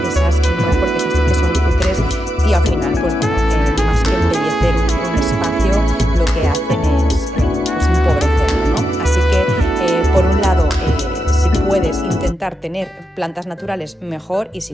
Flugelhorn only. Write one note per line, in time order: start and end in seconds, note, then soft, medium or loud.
0.00 0.12 B4 loud
0.16 0.28 C#5 loud
0.44 2.62 B4 loud
3.23 3.74 A4 loud
3.78 4.04 G#4 loud
4.06 4.31 A4 loud
4.34 4.90 G#4 loud
4.89 6.55 E4 medium
7.67 8.23 F#4 loud
8.22 8.77 A4 loud
9.04 9.62 B4 loud
9.60 10.44 A4 loud